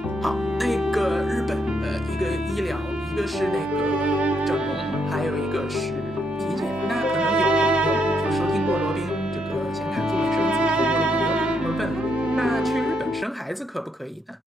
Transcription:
X:1
M:4/4
L:1/16
Q:1/4=73
K:Ddor
V:1 name="Felt piano"
D,, E F E F E F E A,, E F E F E F E | G,, G A G G F G G, D, G A G G F G G, | G,, G c B G F G G, E, G c B G F G G, | A,, E G F G F G E E, E G F G F G E |]
V:2 name="Viola"
G8 F2 E2 F4 | G2 A2 G2 E2 D2 F2 E2 D2 | C2 E2 G2 A2 G2 F2 E2 D2- | D4 C2 F2 E2 A6 |]
V:3 name="Cello"
G,4 A,8 z4 | D8 B,4 A,4 | E8 D4 G,4 | E8 C8 |]
V:4 name="Double bass" clef=bass
D,,16 | G,,,16 | G,,,16 | A,,,16 |]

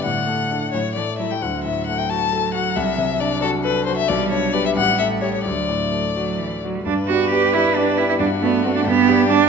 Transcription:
X:1
M:6/8
L:1/16
Q:3/8=89
K:D
V:1 name="Violin"
f6 c2 d2 e g | f2 e2 f g a4 f2 | e4 d2 A2 B2 =c e | d2 c2 d e f2 e2 c c |
d8- d2 z2 | [K:G] B12 | F6 G6 |]
V:2 name="Grand piano"
A,,2 A,2 [DA]2 A,,2 A,2 [EA]2 | D,,2 A,,2 A,2 F2 A2 F2 | =C,,2 =C,2 D2 F2 A2 F2 | B,,,2 D2 [GB]2 A,,,2 A,2 [Gc]2 |
D,,2 A,,2 A,2 F2 d2 F2 | [K:G] G,,2 [B,Gd]2 [B,Gd]2 [B,Gd]2 [B,Gd]2 [B,Gd]2 | G,,2 [A,Fd]2 [A,Fd]2 G,,2 [G,Gd]2 [G,Gd]2 |]
V:3 name="Cello"
D,6 F,2 E,2 F, G, | F,12- | F,12 | G,6 G,6 |
F,6 F,2 E,2 F, G, | [K:G] D2 F2 G2 E2 D2 E E | D2 B,2 C D B,4 D2 |]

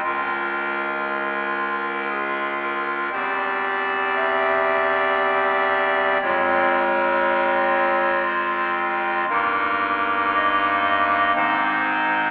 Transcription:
X:1
M:3/4
L:1/8
Q:1/4=58
K:Fm
V:1 name="Pipe organ"
B4 A B | c2 =e4 | d4 c z | B2 e2 c2 |]
V:2 name="Pipe organ" clef=bass
[D,,,D,,A,DF]6 | [=E,,,=E,,G,CG]6 | [F,,,F,,A,CF]6 | [G,,,G,,B,E]4 [A,,,A,,A,CE]2 |]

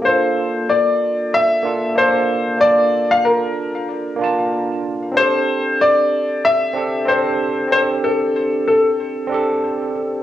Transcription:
X:1
M:4/4
L:1/16
Q:"Swing 16ths" 1/4=94
K:Bblyd
V:1 name="Grand piano"
c4 d4 e4 c4 | d3 f B8- B2 z2 | c4 d4 e4 c4 | c2 A4 A8 z2 |]
V:2 name="Tine electric piano"
[B,DFA]8- [B,DFA]2 [B,DFA]2 [B,DFA]4 | [B,DFa]8- [B,DFa]2 [B,DFa]6 | [CDGA]8- [CDGA]2 [CDGA]2 [CDGA]4 | [CDGA]8- [CDGA]2 [CDGA]6 |]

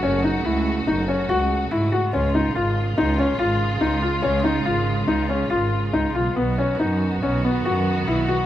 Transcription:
X:1
M:5/4
L:1/8
Q:1/4=142
K:C#m
V:1 name="Felt piano"
C D E2 D C F2 E F | C D ^E2 D C E2 D E | C D ^E2 D C E2 D E | B, C D2 C B, F2 E F |]
V:2 name="String section"
[C,A,F]8- [C,A,F]2 | [C,G,^E]8- [C,G,E]2- | [C,G,^E]8- [C,G,E]2 | [D,B,F]8- [D,B,F]2 |]
V:3 name="Double bass" clef=bass
F,,,2 C,,2 F,,,2 C,,2 G,, z | C,,2 G,,,2 C,,2 G,,,2 C,, z | C,,2 G,,,2 C,,2 G,,,2 C,, B,,, | B,,,2 F,,2 B,,,2 F,,2 B,,, z |]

